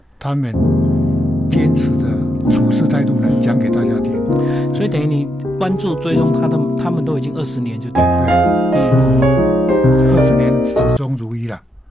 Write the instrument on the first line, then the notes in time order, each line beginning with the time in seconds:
grand piano
0.54 F2 C3
0.59 D#3 G#3 A#3
0.65 G4
1.52 D3 A#3 C4 F4 G#4
2.45 A#2 G#3 C4 D4
3.23 G#3 A#3 C4
3.68 F4
3.82 G4
3.98 G#4
4.14 A#4
4.28 C#3 B3 D#4 F4
5.45 G4
5.68 G#4
5.91 B4
6.10 C3 G3 A#3
6.16 E4
7.95 F2 C5 D#5 G#5
8.28 G#4 C5 F5
8.44 F3 G#3 D#4
8.72 G#4 C5 D#5
8.91 C2 C3
9.22 G#4 C#5
9.37 F3 G#3 D#4
9.69 D#4 G4 C5
9.84 C2 C3
10.17 G4 A#4 D5
10.30 A#3 C4 D#4
10.76 B1 F#4 A4 D#5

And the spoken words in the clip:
他们坚持的处事态度呢嗯。讲给大家听。所以等于你关注追踪他的，他们都已经二十年，就对了，对，嗯嗯嗯。二十年始终如一啦，